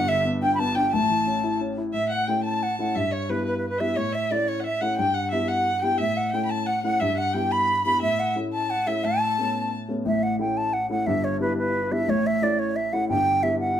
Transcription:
Already playing: grand piano G1 G2
0.08 grand piano D3, violin E5, flute E5
0.25 grand piano B3
0.42 grand piano D4, flute G5, violin G5
0.55 violin A5, flute B5
0.59 grand piano B3, flute A5
0.75 grand piano D4, violin G5, flute G5
0.91 grand piano A1 A2, violin A5, flute A5
1.10 grand piano E3
1.27 grand piano C#4
1.44 grand piano E4
1.61 grand piano C#4
1.78 grand piano E4
1.93 grand piano A2, violin E5, flute E5
2.09 violin F#5, flute F#5
2.27 grand piano A3 C#4 E4, violin G5, flute G5
2.44 violin A5, flute A5
2.63 flute F#5
2.79 grand piano A3 C#4 E4, flute F#5
2.95 grand piano G2, violin E5, flute E5
3.11 violin C#5, flute C#5
3.29 grand piano G3 B3 E4, violin B4, flute B4
3.45 violin B4, flute B4
3.58 flute B4
3.67 violin B4, flute B4
3.78 grand piano G3 B3 E4, violin E5, flute E5
3.96 grand piano A2, violin C#5, flute C#5
4.12 violin E5, flute E5
4.30 grand piano A3 C#4 E4, violin D5, flute D5
4.48 violin C#5, flute C#5
4.60 violin E5 F#5
4.65 flute E5
4.81 grand piano A3 C#4 E4, violin F#5, flute F#5
4.97 grand piano G2, violin G5, flute G5
5.14 violin F#5, flute F#5
5.31 grand piano G3 B3 E4, violin E5, flute E5
5.48 violin F#5, flute F#5
5.82 grand piano G3 B3 E4, violin G5, flute G5
5.98 grand piano A2, violin E5, flute E5
6.17 flute F#5
6.32 grand piano A3 C#4 E4, violin G5, flute G5
6.45 violin B5
6.49 violin A5, flute A5
6.67 violin F#5, flute F#5
6.83 grand piano A3 C#4 E4, violin F#5, flute F#5
7.00 grand piano G2, violin E5, flute E5
7.17 violin F#5, flute F#5
7.33 grand piano G3 B3 E4, violin G5, flute G5
7.51 violin B5, flute B5
7.84 grand piano G3 B3 E4, violin B5, flute B5
8.01 grand piano A2, violin E5, flute E5
8.19 flute F#5
8.36 grand piano A3 C#4 E4
8.53 flute A5, violin A5
8.70 flute F#5
8.87 grand piano A3 C#4 E4, violin E5, flute E5
9.04 grand piano A2, flute A5, violin A5
9.38 grand piano A3 B3 C#4
9.88 grand piano A3 B3 C#4
10.05 grand piano A1 A2, flute E5
10.23 flute F#5
10.39 grand piano A3 C#4 E4, flute G5
10.57 flute A5
10.73 flute F#5
10.89 grand piano A3 C#4 E4, flute F#5
11.06 grand piano G1 G2, flute E5
11.24 flute C#5
11.40 grand piano G3 B3 E4, flute B4
11.58 flute B4
11.91 grand piano G3 B3 E4, flute E5
12.08 grand piano A1 A2, flute C#5
12.26 flute E5
12.42 grand piano A3 C#4 E4, flute D5
12.59 flute C#5
12.76 flute E5
12.93 grand piano A3 C#4 E4, flute F#5
13.09 grand piano G1 G2, flute G5
13.43 grand piano G3 B3 E4, flute E5
13.60 flute F#5

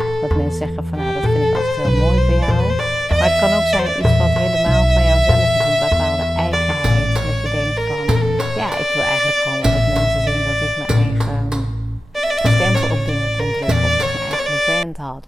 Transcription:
Already playing: violin A4
0.00 darbuka tek
0.30 upright bass E2, darbuka tek
0.96 violin G4
1.23 upright bass E2, violin A4, darbuka dum
1.55 violin C5, darbuka tek
1.85 upright bass B1, violin B4
2.18 violin C5
2.42 violin D5
2.48 upright bass E2, violin C5, darbuka dum
2.59 violin B4
2.70 violin C5
2.79 violin D5, darbuka tek
3.10 upright bass E2, violin E5, darbuka tek
3.73 violin D5
3.79 violin C5
3.86 violin D5
4.03 upright bass E2, violin E5, darbuka dum
4.36 darbuka tek
4.66 upright bass B1, darbuka ka
4.99 darbuka ka
5.28 upright bass E2, darbuka dum
5.60 darbuka tek
5.91 upright bass E2, darbuka tek
6.22 darbuka tek
6.39 darbuka ka
6.53 violin D5, darbuka tek
6.70 darbuka ka
6.84 upright bass A1, riq, darbuka dum
7.15 violin C#5, riq, darbuka tek
7.46 violin D5, riq
7.77 violin A#4
8.08 upright bass E2, violin A4, riq, darbuka dum
8.15 violin A#4
8.21 violin A4
8.39 violin C#5, riq, darbuka tek
8.68 violin D5, riq, darbuka tek
9.64 upright bass A1, violin E5, riq, darbuka dum
9.96 riq, darbuka tek
10.27 violin D5, riq
10.89 upright bass A1, riq, darbuka dum
11.20 riq, darbuka tek
11.52 riq, darbuka tek
12.15 violin D5
12.23 violin E5
12.30 violin D5
12.38 violin E5
12.44 upright bass A1, violin D5, riq, darbuka dum
12.74 violin C#5, riq, darbuka tek
12.83 violin D5
12.90 violin C#5
13.08 violin D5, riq
13.40 violin A#4
13.64 upright bass E2, violin E5
13.69 violin D5, riq, darbuka dum
14.00 violin C#5, riq, darbuka tek
14.31 violin D5, riq, darbuka tek
14.39 violin C#5
14.46 violin D5

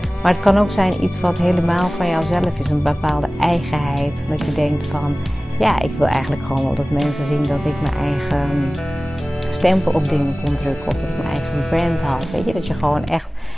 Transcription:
Already playing: fm electric piano A3 B3 D4 F#4 G4, string section B4 D5 F#5 D6
0.01 fretless electric bass F#1, tenor saxophone F#3, kick
0.05 tenor saxophone G3, closed hi-hat
0.48 fretless electric bass G1, fm electric piano A3 B3 D4 F#4 A4, kick, closed hi-hat
0.92 closed hi-hat
1.17 tenor saxophone F#3
1.36 tenor saxophone E3, closed hi-hat
1.78 fm electric piano A3 B3 D4 F#4 G4, muted fretless electric bass stroke, snare, closed hi-hat
1.83 tenor saxophone G3
2.22 fretless electric bass G1, closed hi-hat, high tom
2.44 mid tom
2.66 closed hi-hat, mid tom
2.87 floor tom
3.08 fretless electric bass E1, clean electric guitar E3 F#4, fm electric piano A3 B3 C#4 E4 F#4, string section E5 A5 C#6, kick, closed hi-hat
3.31 clean electric guitar A3
3.53 clean electric guitar C#4, closed hi-hat
3.75 clean electric guitar A3
3.96 clean electric guitar F#4, closed hi-hat
4.18 clean electric guitar C#4
4.39 fretless electric bass F#1, clean electric guitar E3 F#4, fm electric piano A3 B3 C#4 E4, snare, closed hi-hat
4.43 fm electric piano A4
4.62 clean electric guitar A3
4.84 clean electric guitar C#4, closed hi-hat
5.05 clean electric guitar A3
5.26 fretless electric bass D#1, clean electric guitar F#4, kick, closed hi-hat
5.49 clean electric guitar C#4
5.69 fretless electric bass E1, clean electric guitar E3 F#4, fm electric piano A3 B3 C#4 E4 F#4, kick, closed hi-hat
5.91 clean electric guitar A3
6.13 clean electric guitar C#4, closed hi-hat
6.34 clean electric guitar A3
6.57 clean electric guitar F#4, closed hi-hat
6.80 clean electric guitar C#4
6.99 clean electric guitar E3 F#4, fm electric piano A3 B3 C#4 E4 A4, muted fretless electric bass stroke, snare, closed hi-hat
7.04 tenor saxophone A3
7.23 clean electric guitar A3
7.43 fretless electric bass E1, clean electric guitar C#4, closed hi-hat
7.48 tenor saxophone G3
7.66 clean electric guitar A3
7.86 clean electric guitar F#4, kick, closed hi-hat
7.92 tenor saxophone F#3
8.09 clean electric guitar C#4
8.30 fretless electric bass E1, fm electric piano E3 B3 D4 E4, clean electric guitar E3 F#4, string section D5 E5 F#5 E6, kick, closed hi-hat
8.34 fm electric piano F#4
8.52 clean electric guitar G3
8.74 tenor saxophone E3, clean electric guitar D4, closed hi-hat
8.96 clean electric guitar G3
9.17 tenor saxophone D3, clean electric guitar F#4, closed hi-hat
9.39 clean electric guitar D4
9.60 fretless electric bass G1, clean electric guitar E3 F#4, fm electric piano G3 B3 E4 D5, snare, closed hi-hat
9.65 fm electric piano F#4
9.83 clean electric guitar G3
10.05 tenor saxophone C#3, clean electric guitar D4, closed hi-hat
10.26 clean electric guitar G3
10.47 fretless electric bass D#1, tenor saxophone D3, clean electric guitar F#4, kick, closed hi-hat
10.71 clean electric guitar D4
10.91 fretless electric bass E1, clean electric guitar E3 F#4, tenor saxophone E3, fm electric piano G3 B3 D4 E4, kick, closed hi-hat
10.95 fm electric piano A4
11.14 clean electric guitar G3
11.35 clean electric guitar D4, closed hi-hat
11.57 clean electric guitar G3
11.79 clean electric guitar F#4, closed hi-hat
12.00 clean electric guitar D4
12.21 clean electric guitar E3 F#4, fm electric piano F#3 B3 D4 E4 A4, muted fretless electric bass stroke, snare, closed hi-hat
12.28 fm electric piano G3
12.44 clean electric guitar G3
12.66 fretless electric bass E1, clean electric guitar D4, closed hi-hat
12.87 clean electric guitar G3

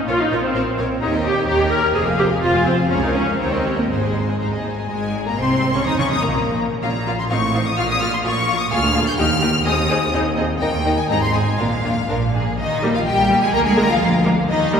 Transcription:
0.08 double bass section A#1, cello section A#2, viola section F4, violin section A#4 C#5 F5
0.21 viola section D#4
0.31 double bass section A#1, cello section A#2, viola section F4, violin section A#4 C#5 F5
0.44 viola section C4
0.54 double bass section A#1, cello section A#2, violin section A#4 C#5 F5
0.78 double bass section A#1, cello section A#2, violin section A#4 C#5 F5
1.01 double bass section D#2, cello section D#2, viola section D#4, violin section G4 C#5 A#5
1.13 violin section A#4 D#5 G5
1.25 viola section G4, violin section G4 C#5 A#5
1.36 violin section A#4 D#5 G5
1.48 cello section D#2, double bass section D#2, viola section G4, violin section G4 C#5 A#5
1.60 violin section A#4 D#5 G5
1.71 violin section G4 C#5 A#5, viola section A#4
1.83 violin section A#4 D#5 G5
1.94 double bass section F1, cello section F2, violin section F4 C5 F5, viola section G#4
2.06 violin section G#4 F5 G#5
2.17 violin section F4 C5 F5, viola section G4
2.29 violin section G#4 F5 G#5
2.42 double bass section F1, cello section F2, violin section F4 C5 F5, viola section F4
2.53 violin section G#4 F5 G#5
2.65 viola section C4, violin section F4 C5 F5
2.77 violin section G#4 F5 G#5
2.88 cello section C#2, double bass section C#2, viola section C#4, violin section G#4 C#5 A#5
3.00 viola section D#4, violin section A#4 F5 G#5
3.13 viola section C#4, violin section G#4 C#5 A#5
3.26 violin section A#4 F5 G#5
3.38 cello section D#2, double bass section D#2, viola section C4, violin section G4 C#5 A#5
3.51 violin section A#4 D#5 G5
3.63 violin section G4 C#5 A#5
3.76 viola section A#3, violin section A#4 D#5 G5
3.89 double bass section G#1, cello section G#2, viola section G#3, violin section D#4 C5 C6
4.02 violin section G#4 D#5 G#5
4.15 violin section D#4 C5 C6
4.27 violin section G#4 D#5 G#5
4.39 double bass section G#1, cello section G#2, violin section D#4 C5 A#5
4.53 violin section G#4 D#5
4.65 violin section D#4 C5 G#5
4.78 violin section G#4 D#5
4.90 double bass section G#1, cello section G#2, viola section G#3, violin section G#3 G#5
5.26 cello section A#2, violin section A#3 A#5, viola section A#3
5.38 double bass section C2, cello section C3, violin section C4 C6, viola section C4
5.74 cello section C#3, violin section C#4 C#6, viola section C#4
5.86 double bass section D#2, cello section D#3, violin section D#4 D#6, viola section D#4
5.98 cello section C#3, violin section C#4 C#6, viola section C#4
6.10 double bass section D#2, cello section D#3, violin section D#4 D#6, viola section D#4
6.22 double bass section A#1, cello section A#2, violin section A#3 A#5, viola section A#3
6.83 double bass section A#1, cello section A#2, viola section C#4 F4, violin section F4 F5 A#5
7.07 viola section C#4 F4, violin section F4 F5
7.19 violin section C6
7.30 double bass section A1, cello section A2, viola section C4 D#4, violin section F4 F5 C#6
7.54 viola section C4 D#4, violin section F4 F5
7.67 violin section D#6
7.77 double bass section A#1, cello section A#2, viola section A#3 F4, violin section F4 F5 F6
7.90 violin section D#6
8.01 viola section A#3 F4, violin section F4 F5 F6
8.13 violin section C6
8.24 double bass section A#1, cello section A#2, viola section A#3 F4, violin section F4 F5 C#6
8.48 viola section A#3 F4, violin section F4 F5
8.60 violin section D#6
8.71 double bass section D2, cello section D2, viola section A#3 F4, violin section G#4 F5 F6
8.94 viola section A#3 F4, violin section G#4 F5
9.08 violin section G6
9.18 double bass section D#2, cello section D#2, viola section A#3 D#4, violin section G4 G5 F6
9.41 viola section A#3 D#4, violin section G4 G5
9.65 cello section D#2, double bass section D#2, viola section C4 D#4, violin section G#4 D#5 D#6
9.90 viola section C4 D#4, violin section G#4 D#5
10.13 double bass section D#2, cello section D#2, viola section C4 D#4, violin section G#4 D#5
10.38 viola section C4 D#4, violin section G#4 D#5
10.60 cello section D#2, double bass section D#2, viola section A#3 D#4, violin section A#4 D#5 G5
10.85 viola section A#3 D#4, violin section A#4 D#5
10.97 violin section G#5
11.10 double bass section G#1, cello section G#2, viola section C4 D#4, violin section G#4 D#5 A#5
11.22 violin section C6
11.34 viola section C4 D#4, violin section G#4 D#5 G#5
11.59 double bass section A#1, cello section A#2, viola section A#3 D4, violin section F4 A#4 F5
11.84 viola section A#3 D4, violin section F4 A#4
12.09 double bass section A#1, cello section A#2, viola section A#3 D4, violin section A#4
12.34 viola section A#3 D4, violin section G#4
12.58 double bass section D#2, cello section D#3, violin section D#4 D#5
12.83 viola section G3 A#3
12.94 cello section F3, violin section F4 F5
13.05 double bass section A#1, cello section G3, violin section G4 G5
13.30 viola section G3 A#3
13.42 cello section G#3, violin section G#4 G#5
13.53 double bass section D2, cello section A#3, violin section A#4 A#5
13.65 cello section G#3, violin section G#4 G#5
13.77 viola section G#3 A#3, cello section A#3, violin section A#4 A#5
13.89 cello section F3, violin section F4 F5
14.02 double bass section D2
14.24 viola section G#3 A#3
14.48 double bass section D#2, cello section D#3, violin section D#4 D#5
14.72 viola section G3 A#3

